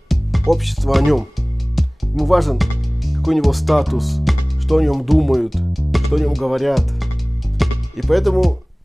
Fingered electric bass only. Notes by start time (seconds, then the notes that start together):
0.12 G#1
0.77 G1
0.95 G#1
1.38 A#1
2.02 G#1
2.20 G1
2.61 A#1
3.03 D2
3.45 D#2
3.87 D2
4.28 C2
5.12 D#2
5.54 F2
5.78 D2
5.95 C2
6.78 A#1
7.44 G#1
7.61 A#1
8.03 C2